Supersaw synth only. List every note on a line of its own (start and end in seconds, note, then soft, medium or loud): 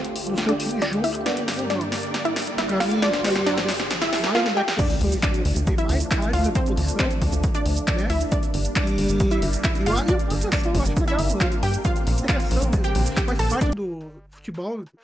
0.00 1.22 D2 medium
0.00 4.31 D3 medium
0.00 1.22 A3 medium
0.00 1.22 F4 medium
0.00 4.31 G4 medium
1.26 4.32 G2 medium
1.26 4.32 A#3 medium
1.26 3.01 D5 medium
3.02 4.33 C5 medium
4.79 8.28 F3 medium
4.79 8.28 A3 medium
11.85 13.73 D3 medium
11.85 13.60 C4 medium